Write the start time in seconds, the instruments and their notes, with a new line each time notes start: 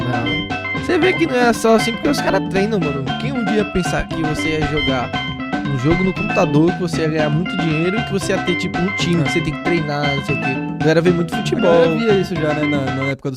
Already playing: clean electric guitar E4
0.00 fingered electric bass C2, clean electric guitar C5
0.13 clean electric guitar E5, snare, low agogo
0.22 fingered electric bass G2, clean electric guitar D4 C6
0.39 high conga
0.50 clean electric guitar E5, kick, snare, low agogo
0.64 clean electric guitar C6
0.74 clean electric guitar C4 C5, snare, low conga
0.88 clean electric guitar B3 E5
1.02 fingered electric bass C2, clean electric guitar C6, kick, snare, low agogo
1.17 clean electric guitar C5, low conga
1.26 clean electric guitar C4 E5
1.40 clean electric guitar D4, snare, high conga, low agogo
1.54 clean electric guitar C5, kick, high conga
1.67 clean electric guitar E5
1.78 clean electric guitar C6, snare, low conga, low agogo
1.94 clean electric guitar C5, high conga
2.03 fingered electric bass A1, clean electric guitar E4 E5, kick, snare
2.18 clean electric guitar A5, snare, low agogo
2.30 fingered electric bass E2, clean electric guitar D4 A4
2.46 high conga
2.56 kick, snare, low agogo
2.82 clean electric guitar C4 E5, snare, low conga
2.96 clean electric guitar B3
3.06 fingered electric bass D2, clean electric guitar F4, kick, snare, low agogo
3.23 low conga
3.35 clean electric guitar C4 F5
3.47 clean electric guitar D4 F4, snare, low agogo
3.59 clean electric guitar E5, kick, high conga
3.75 clean electric guitar F5
3.85 clean electric guitar F4, snare, low conga, low agogo
3.99 high conga
4.11 fingered electric bass C2, clean electric guitar E4 C5, kick
4.24 clean electric guitar E5, snare, low agogo
4.36 fingered electric bass G2, clean electric guitar D4 C6
4.62 clean electric guitar E5, kick, snare, low agogo
4.77 clean electric guitar C6
4.87 clean electric guitar C4 C5, snare, low conga
5.02 clean electric guitar B3 E5
5.13 fingered electric bass C2, clean electric guitar C6, kick, snare, low agogo
5.28 low conga
5.39 clean electric guitar C4 E5
5.53 clean electric guitar D4, muted clean electric guitar stroke, snare, high conga, low agogo
5.64 clean electric guitar C5, kick, high conga
5.79 clean electric guitar E5
5.91 clean electric guitar C6, snare, low conga, low agogo
6.04 clean electric guitar C5, high conga
6.16 fingered electric bass A1, clean electric guitar E4 E5, kick, snare
6.29 clean electric guitar A5, snare, low agogo
6.42 fingered electric bass E2, clean electric guitar D4 A4
6.55 high conga
6.68 kick, snare, low agogo
6.93 clean electric guitar C4 E5, snare, low conga
7.08 clean electric guitar B3
7.19 fingered electric bass D2, clean electric guitar F4, kick, snare, low agogo
7.33 low conga
7.46 clean electric guitar C4 F5
7.58 clean electric guitar D4 F4, snare, high conga, low agogo
7.70 clean electric guitar E5, kick, high conga
7.84 clean electric guitar F5, high conga
7.96 clean electric guitar F4, snare, low conga, low agogo
8.10 low conga
8.21 fingered electric bass C2, clean electric guitar E4 C5, kick
8.35 clean electric guitar E5, snare, low agogo
8.47 fingered electric bass G2, clean electric guitar D4 C6
8.63 high conga
8.74 clean electric guitar E5, kick, snare, low agogo
8.88 clean electric guitar C6
8.99 clean electric guitar C4 C5, snare, low conga
9.14 clean electric guitar B3 E5
9.25 fingered electric bass C2, clean electric guitar C6, kick, snare, low agogo
9.39 clean electric guitar C5, low conga
9.52 clean electric guitar C4 E5
9.65 clean electric guitar D4 C6, snare, high conga, low agogo
9.77 clean electric guitar C5, kick, high conga
9.92 clean electric guitar E5
10.03 clean electric guitar C6, snare, low conga, low agogo
10.17 clean electric guitar C5, high conga
10.28 fingered electric bass A1, clean electric guitar E4 E5, kick
10.42 clean electric guitar A5, snare, low agogo
10.55 fingered electric bass E2, clean electric guitar D4 A4
10.69 high conga
10.80 kick, snare, low agogo
11.06 clean electric guitar C4 E5, snare, low conga
11.19 clean electric guitar B3
11.32 fingered electric bass D2, clean electric guitar F4, kick, snare, low agogo
11.45 low conga
11.58 clean electric guitar C4 F5
11.71 clean electric guitar D4 F4, snare, high conga, low agogo
11.83 clean electric guitar E5, kick, high conga
12.00 clean electric guitar F5
12.09 clean electric guitar F4, snare, low conga, low agogo
12.23 high conga
12.36 fingered electric bass C2, clean electric guitar E4 C5, kick
12.49 clean electric guitar E5, snare, low agogo
12.61 fingered electric bass G2, clean electric guitar D4 C6
12.74 high conga
12.87 clean electric guitar E5, kick, snare, low agogo
13.02 clean electric guitar C6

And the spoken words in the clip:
Não. Você vê que não é só assim porque os caras treinam, mano. Quem um dia pensar que você ia jogar um jogo no computador, que você ia ganhar muito dinheiro e que você ia ter, tipo, um time É. que você tem que treinar, não sei o quê. A galera vê muito A futebol galera via isso já, né, na, na época do